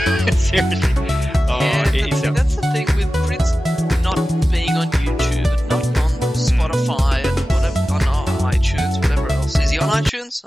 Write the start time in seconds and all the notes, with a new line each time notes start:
Already playing: F#3 E4 A4, downlifter
0.06 F#2 C#4 E4 F#4 A4 C#5, open hi-hat, tambourine, shaker
0.19 F#2, closed hi-hat, shaker
0.32 F#1, kick, closed hi-hat, tambourine, shaker
0.45 closed hi-hat, shaker
0.58 F#2 F#5, open hi-hat, tambourine, shaker
0.71 closed hi-hat, shaker
0.83 C2, kick, snare, clap, closed hi-hat, tambourine, shaker
0.96 C#4 E4 F#4 A4 C#5, closed hi-hat, shaker
1.09 C#2 E5, open hi-hat, tambourine, shaker
1.22 closed hi-hat, shaker
1.34 D2 D3 C#4 D4 F#4 A4 C#5 E5, kick, closed hi-hat, tambourine, shaker
1.48 closed hi-hat, shaker
1.60 D3 C#4 D4 F#4 A4 C#5 E5, open hi-hat, tambourine, shaker
1.73 D3, closed hi-hat, tambourine, shaker
1.86 D2, kick, snare, clap, closed hi-hat, tambourine, shaker
1.99 closed hi-hat, shaker
2.11 D3 C#4 D4 F#4 A4 C#5, open hi-hat, tambourine, shaker
2.24 D3, closed hi-hat, tambourine, shaker
2.37 D2, kick, closed hi-hat, tambourine, shaker
2.50 closed hi-hat, shaker
2.63 D3 F#5, open hi-hat, tambourine, shaker
2.76 closed hi-hat, tambourine, shaker
2.88 D2, kick, snare, clap, closed hi-hat, tambourine, shaker
3.01 closed hi-hat, shaker
3.14 D#2 B4, open hi-hat, tambourine, shaker
3.27 closed hi-hat, shaker
3.39 E2 E3 D4 E4 F#4 G#4 B4 E5, kick, closed hi-hat, tambourine, shaker
3.53 closed hi-hat, shaker
3.65 E3 E5, open hi-hat, tambourine, shaker
3.78 E3, closed hi-hat, shaker
3.91 E2, kick, snare, clap, closed hi-hat, tambourine, shaker
4.04 closed hi-hat, shaker
4.16 E3 D4 E4 F#4 G#4 C#5, open hi-hat, tambourine, shaker
4.29 E3, closed hi-hat, tambourine, shaker
4.42 E2, kick, closed hi-hat, tambourine, shaker
4.55 closed hi-hat, shaker
4.68 E3 F#5, open hi-hat, tambourine, shaker
4.81 closed hi-hat, tambourine, shaker
4.94 A#1, kick, snare, clap, closed hi-hat, tambourine, shaker
5.06 D4 E4 F#4 G#4 B4, closed hi-hat, shaker
5.19 B1 A3 B3 D4 F#4 A4 B4 E5, open hi-hat, tambourine, shaker
5.32 closed hi-hat, shaker
5.45 D5, kick, closed hi-hat, tambourine, shaker
5.58 closed hi-hat, shaker
5.70 B2 B3 D4 F#4 A4 B4 D5, open hi-hat, tambourine, shaker
5.83 B2, closed hi-hat, tambourine, shaker
5.96 B1, kick, snare, clap, closed hi-hat, tambourine, shaker
6.09 closed hi-hat, shaker
6.21 B2 B3 D4 F#4 A4 B4, open hi-hat, tambourine, shaker
6.34 B2, closed hi-hat, tambourine, shaker
6.47 B1, kick, closed hi-hat, tambourine, shaker
6.60 closed hi-hat, shaker
6.73 B2 B4, open hi-hat, tambourine, shaker
6.86 closed hi-hat, tambourine, shaker
6.99 E1, kick, snare, closed hi-hat, tambourine, shaker
7.11 snare, closed hi-hat, tambourine, shaker
7.24 F1 B4, snare, open hi-hat, tambourine, shaker
7.37 snare, closed hi-hat, shaker
7.50 F#1 F#3 C#4 E4 F#4 A4 C#5 E5, kick, crash, tambourine
7.63 closed hi-hat, shaker
7.75 F#2 E5, open hi-hat, tambourine, shaker
7.88 F#2, closed hi-hat, tambourine, shaker
8.01 F#1, kick, snare, clap, closed hi-hat, tambourine, shaker
8.14 closed hi-hat, shaker
8.27 F#2 C#4 E4 F#4 A4 E5, open hi-hat, tambourine, shaker
8.39 F#2, closed hi-hat, shaker
8.52 F#1, kick, closed hi-hat, tambourine, shaker
8.65 closed hi-hat, shaker
8.78 F#2 F#5, open hi-hat, tambourine, shaker
8.91 closed hi-hat, tambourine, shaker
9.04 C2, kick, snare, clap, closed hi-hat, tambourine, shaker
9.16 C#4 E4 F#4 A4 C#5, closed hi-hat, tambourine, shaker
9.29 C#2 E5, open hi-hat, tambourine, shaker
9.42 closed hi-hat, shaker
9.55 D2 D3 C#4 D4 F#4 A4 C#5 E5, kick, closed hi-hat, tambourine, shaker
9.68 closed hi-hat, shaker
9.80 D3 C#4 D4 F#4 A4 E5, open hi-hat, tambourine, shaker
9.93 D3, closed hi-hat, tambourine, shaker